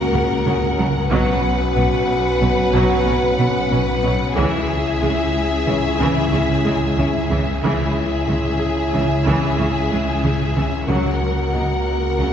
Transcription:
Already playing: detuned saw bass C#2, french horn section A#3 F#4, violin section A#4 F#5
0.13 double bass section C#2, cello section C#3, viola section A#3
0.46 double bass section C#2, cello section C#3, viola section C#4, felt piano G#4
0.78 double bass section C#2, cello section C#3, viola section F#3
1.10 double bass section B1, detuned saw bass B1, cello section B2, viola section F#3, french horn section C#4 F#4, violin section B4 F#5
1.76 double bass section B1, cello section B2, viola section B3
2.41 double bass section B1, cello section B2, viola section F#3
2.73 double bass section B1, cello section B2, viola section F#3
3.06 double bass section B1, cello section B2, viola section C#4
3.39 double bass section B1, cello section B2, viola section B3
3.72 double bass section B1, cello section B2, viola section C#4
4.04 double bass section B1, cello section B2, viola section F#3
4.36 double bass section C#2, detuned saw bass C#2, cello section C#3, viola section E3, french horn section C#4 E4, violin section G#4 E5
5.01 double bass section C#2, cello section C#3, viola section G#3
5.67 double bass section C#2, cello section C#3, viola section E3, felt piano C#5
5.99 double bass section C#2, cello section C#3, viola section E3
6.32 double bass section C#2, cello section C#3, viola section C#4
6.65 double bass section C#2, cello section C#3, viola section G#3
6.97 double bass section C#2, cello section C#3, viola section C#4
7.31 double bass section C#2, cello section C#3, viola section E3
7.62 detuned saw bass C#2, double bass section C#2, cello section C#3, viola section E3, french horn section C#4 E4, violin section G#4 E5
8.28 double bass section C#2, cello section C#3, viola section G#3
8.59 felt piano G#4
8.93 double bass section C#2, cello section C#3, viola section E3
9.26 double bass section C#2, cello section C#3, viola section E3
9.59 double bass section C#2, cello section C#3, viola section C#4
9.91 double bass section C#2, cello section C#3, viola section G#3
10.24 double bass section C#2, cello section C#3, viola section C#4
10.56 double bass section C#2, cello section C#3, viola section E3
10.88 double bass section C#2, detuned saw bass C#2, cello section C#3, viola section F#3, french horn section A#3 F#4, felt piano A#4, violin section A#4 F#5
11.54 double bass section C#2, cello section C#3, viola section A#3, felt piano D#5
12.19 double bass section C#2, cello section C#3, viola section F#3

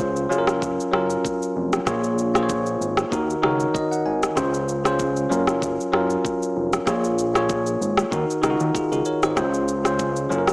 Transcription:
Already playing: analog synth bass C#2, tine electric piano C#3 C#4 F4 C5
0.00 kick
0.16 shaker
0.29 analog synth bass F#1, tine electric piano F#3 C#4 F4 G#4, shaker
0.38 tine electric piano A#4
0.47 cross-stick, shaker
0.62 kick, shaker
0.80 shaker
0.92 analog synth bass F#1, tine electric piano F#3 C#4 F4 A#4, cross-stick
1.10 shaker
1.25 kick, shaker
1.42 shaker
1.56 analog synth bass F1
1.73 cross-stick, shaker
1.85 analog synth bass A#1, tine electric piano A#3 F4 G#4 C#5, kick, cross-stick, shaker
2.04 shaker
2.18 shaker
2.34 tine electric piano A#3 F4 G#4 C5, cross-stick, shaker
2.43 tine electric piano C#5
2.49 kick, shaker
2.66 shaker
2.81 analog synth bass G#1, shaker
2.97 cross-stick, shaker
3.11 analog synth bass D#2, tine electric piano D#3 D#4 F#4 A#4, kick, shaker
3.30 shaker
3.42 analog synth bass C#2, tine electric piano D#3 D#4 F#4 A#4 C#5, cross-stick
3.60 shaker
3.74 tine electric piano D#5, kick, shaker
3.91 tine electric piano F#5, shaker
4.06 analog synth bass G#1, tine electric piano G#5
4.23 cross-stick, shaker
4.36 analog synth bass C#2, tine electric piano C#3 C#4 F4 C5, kick, cross-stick, shaker
4.54 shaker
4.68 shaker
4.84 tine electric piano C#3 C#4 F4 C5, cross-stick, shaker
4.99 kick, shaker
5.16 shaker
5.29 analog synth bass F#1, tine electric piano F#3 C#4 F4 A#4, shaker
5.47 cross-stick, shaker
5.62 kick, shaker
5.80 shaker
5.92 analog synth bass F#1, tine electric piano F#3 C#4 F4 A#4, cross-stick
6.10 shaker
6.25 kick, shaker
6.42 shaker
6.56 analog synth bass F1
6.73 cross-stick, shaker
6.86 analog synth bass A#1, tine electric piano A#3 F4 G#4 C#5, kick, cross-stick, shaker
7.04 shaker
7.18 shaker
7.34 tine electric piano A#3 F4 G#4 C#5, cross-stick, shaker
7.49 kick, shaker
7.66 shaker
7.81 analog synth bass G#1, shaker
7.97 cross-stick, shaker
8.11 analog synth bass D#2, tine electric piano D#3 D#4 F#4 A#4, kick, shaker
8.30 shaker
8.42 analog synth bass C#2, tine electric piano D#3 D#4 F4 A#4, cross-stick, shaker
8.50 tine electric piano F#4
8.60 analog synth bass D#2, shaker
8.74 tine electric piano F4 G#4, kick, shaker
8.92 analog synth bass C#2, tine electric piano F#4 A#4, shaker
9.05 tine electric piano A#4 C#5, shaker
9.23 analog synth bass G#1, tine electric piano C5 D#5, cross-stick, shaker
9.36 analog synth bass C#2, tine electric piano C#3 C#4 F4 C5, kick, cross-stick, shaker
9.54 shaker
9.68 shaker
9.84 tine electric piano C#3 C#4 F4 C5, cross-stick, shaker
9.99 kick, shaker
10.16 shaker
10.29 analog synth bass F#1, tine electric piano F#3 C#4 F4 A4, shaker
10.38 tine electric piano A#4
10.47 cross-stick, shaker

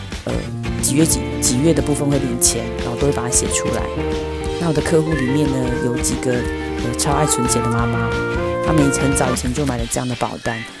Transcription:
0.44 steel-string acoustic guitar A#2
0.65 steel-string acoustic guitar F3
0.88 steel-string acoustic guitar D4
1.10 steel-string acoustic guitar A4
1.32 steel-string acoustic guitar D4
1.54 steel-string acoustic guitar A4
1.76 steel-string acoustic guitar F4
1.98 steel-string acoustic guitar D4
2.19 steel-string acoustic guitar F3
2.42 steel-string acoustic guitar F4
2.64 steel-string acoustic guitar A4
2.87 steel-string acoustic guitar C5
3.08 steel-string acoustic guitar A4
3.30 steel-string acoustic guitar D#5
3.52 steel-string acoustic guitar C5
3.75 steel-string acoustic guitar A4
3.96 steel-string acoustic guitar D#3 D#4 G4 A#4
4.19 steel-string acoustic guitar D#4
4.41 steel-string acoustic guitar G4
4.63 steel-string acoustic guitar A#4
4.85 steel-string acoustic guitar G4
5.06 steel-string acoustic guitar C5
5.28 steel-string acoustic guitar A#4
5.50 steel-string acoustic guitar G4
5.72 steel-string acoustic guitar D#3
5.94 steel-string acoustic guitar D#4
6.18 steel-string acoustic guitar G4
6.40 steel-string acoustic guitar A#4
6.61 steel-string acoustic guitar G4
6.83 steel-string acoustic guitar C5
7.05 trumpet G4, steel-string acoustic guitar A#4
7.27 steel-string acoustic guitar G4, trumpet A4
7.49 steel-string acoustic guitar A#2 F4
7.71 steel-string acoustic guitar F4, trumpet A#4
7.93 steel-string acoustic guitar F3, trumpet A#4
8.16 steel-string acoustic guitar D4
8.37 steel-string acoustic guitar F3 F4, trumpet C5
8.82 steel-string acoustic guitar F3 D4, trumpet A#4
9.04 steel-string acoustic guitar F4
9.25 steel-string acoustic guitar F3 F4 A4 C5, trumpet D5

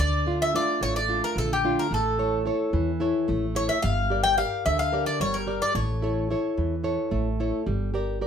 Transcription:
0.00 upright bass D2, nylon-string guitar D3, bouzouki D5
0.26 nylon-string guitar A3 D4 F4
0.42 bouzouki E5
0.54 nylon-string guitar A3 D4 F4, bouzouki D5
0.81 upright bass A1, nylon-string guitar A3, bouzouki C#5
0.96 bouzouki D5
1.09 nylon-string guitar A3 D4 F4
1.24 bouzouki A#4
1.36 upright bass A#1, nylon-string guitar D3, bouzouki A4
1.53 bouzouki G4
1.64 nylon-string guitar A3 D4 F4
1.79 bouzouki A#4
1.91 upright bass A1, nylon-string guitar A3, bouzouki A4
2.19 nylon-string guitar E4 A4 C#5
2.45 nylon-string guitar E4 A4 C#5
2.73 upright bass E2, nylon-string guitar E3
3.00 nylon-string guitar E4 A4 C#5
3.28 upright bass A1, nylon-string guitar A3
3.55 nylon-string guitar E4 A4 C#5, bouzouki C#5
3.69 bouzouki E5
3.82 upright bass G1, nylon-string guitar G3, bouzouki F5
4.10 nylon-string guitar G4 A#4 D5
4.23 bouzouki G5
4.38 nylon-string guitar G4 A#4 D5, bouzouki F5
4.65 upright bass D2, nylon-string guitar D3, bouzouki E5
4.79 bouzouki F5
4.92 nylon-string guitar G4 A#4 D5
5.06 bouzouki D5
5.20 upright bass G1, nylon-string guitar G3, bouzouki C#5
5.34 bouzouki A#4
5.47 nylon-string guitar G4 A#4 D5
5.62 bouzouki D5
5.75 upright bass A1, nylon-string guitar A3
6.02 nylon-string guitar E4 A4 C#5
6.30 nylon-string guitar E4 A4 C#5
6.58 upright bass E2, nylon-string guitar E3
6.84 nylon-string guitar E4 A4 C#5
7.11 upright bass A1, nylon-string guitar A3
7.40 nylon-string guitar E4 A4 C#5
7.66 upright bass G1, nylon-string guitar G3
7.94 nylon-string guitar G4 A#4 D5
8.21 nylon-string guitar G4 A#4 D5

